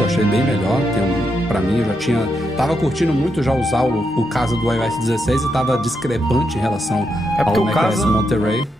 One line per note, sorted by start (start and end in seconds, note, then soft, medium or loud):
0.00 0.59 G#1 medium
0.00 0.65 G#2 medium
0.00 0.17 F3 medium
0.00 1.57 F3 soft
0.00 0.32 C4 soft
0.00 0.15 F4 soft
0.00 0.17 F4 soft
0.00 0.18 F4 medium
0.00 0.15 C5 medium
0.00 0.15 F5 medium
0.18 0.29 G#3 medium
0.18 0.63 D#4 soft
0.18 0.62 F4 soft
0.18 0.47 F4 soft
0.18 0.62 C5 soft
0.18 0.61 F5 soft
0.29 0.40 A#3 medium
0.29 0.65 C4 soft
0.40 0.48 C4 medium
0.48 0.93 F4 soft
0.63 1.55 A#1 soft
0.63 1.57 A#2 soft
0.63 1.08 D4 soft
0.63 1.31 D4 medium
0.63 1.53 F4 soft
0.63 1.53 A#4 soft
0.63 1.53 F5 soft
0.79 1.08 A#3 soft
0.94 1.39 F4 soft
1.08 1.70 A#3 soft
1.08 1.55 F4 soft
1.25 2.16 A#4 soft
1.32 1.40 F3 soft
1.40 1.57 F4 soft
1.55 3.19 D#2 soft
1.55 3.42 D#3 soft
1.55 3.16 G3 soft
1.55 3.16 G4 soft
1.55 3.19 G4 soft
1.55 3.19 A#4 soft
1.55 1.97 D#5 soft
1.72 2.64 A#3 soft
1.87 2.80 D#4 soft
2.02 2.32 G4 soft
2.02 2.46 A#4 soft
2.17 3.11 A#4 soft
2.34 2.96 G4 soft
2.49 3.89 G3 soft
2.49 2.60 D5 soft
2.61 3.74 A#3 soft
2.61 2.72 D#5 soft
2.72 2.80 F5 soft
2.81 3.58 D#4 soft
2.95 3.27 G4 soft
2.95 3.18 G5 soft
3.12 7.02 A#4 soft
3.19 3.27 A#5 soft
3.28 5.28 G4 soft
3.42 3.79 D#2 soft
3.42 3.80 D#2 medium
3.42 5.28 D#3 soft
3.42 3.85 G5 medium
3.59 4.50 D#4 soft
3.75 4.34 A#3 soft
3.89 4.19 G3 soft
3.89 4.23 G4 soft
3.89 4.23 A#4 soft
3.89 4.23 D#5 soft
3.89 4.34 A#5 medium
4.05 4.31 G#3 soft
4.20 4.80 G3 soft
4.35 4.71 A#1 medium
4.35 4.71 A#2 soft
4.35 4.65 A#3 soft
4.35 4.81 C6 medium
4.51 5.28 D#4 soft
4.67 5.57 A#3 soft
4.80 5.11 G3 soft
4.80 5.14 G4 soft
4.80 5.14 A#4 soft
4.80 5.14 D#5 soft
4.80 5.26 A#5 medium
4.97 5.22 G#3 soft
5.12 5.29 G3 soft
5.25 5.62 D2 medium
5.25 6.20 D3 soft
5.25 5.93 D6 medium
5.43 5.72 F4 soft
5.58 6.02 A#3 soft
5.71 6.06 F4 soft
5.71 6.20 F4 soft
5.71 6.05 A#4 soft
5.71 6.06 F5 soft
5.88 6.13 G4 soft
5.94 6.00 C6 medium
6.04 7.11 A#3 soft
6.17 6.54 D#2 medium
6.17 7.11 D#3 medium
6.17 6.51 A#5 medium
6.34 7.11 G4 soft
6.48 7.38 D#4 soft
6.48 6.85 G#5 medium
6.62 6.93 G3 soft
6.62 6.97 G4 soft
6.62 6.97 A#4 soft
6.62 6.96 D#5 soft
6.79 7.04 G#3 soft
6.85 7.01 G5 medium
6.94 7.10 G3 soft
7.01 7.08 A#5 medium
7.08 7.44 F1 medium
7.08 7.44 F2 medium
7.08 8.63 F3 medium
7.08 7.53 G#5 medium
7.24 8.13 C5 soft
7.39 7.99 D#4 soft
7.52 7.83 G#3 soft
7.52 7.87 D#4 soft
7.52 7.87 F4 medium
7.52 7.88 C5 medium
7.52 7.97 C6 medium
7.70 7.95 A#3 soft
7.85 8.43 G#3 soft
7.98 8.35 C2 medium
7.98 8.29 D#4 soft
7.98 8.23 D6 medium
8.14 8.63 C5 soft
8.30 8.63 D#4 soft
8.44 8.63 G#3 soft
8.44 8.63 D#4 medium
8.44 8.63 F4 medium
8.44 8.63 C5 medium
8.44 8.63 C6 medium
8.59 8.63 A#3 soft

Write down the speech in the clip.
eu achei bem melhor. Tem um, pra mim, eu já tinha. Tava curtindo muito já usar o, o Casa do iOS 16 e tava discrepante em relação É ao o macOS Casa- Monterey.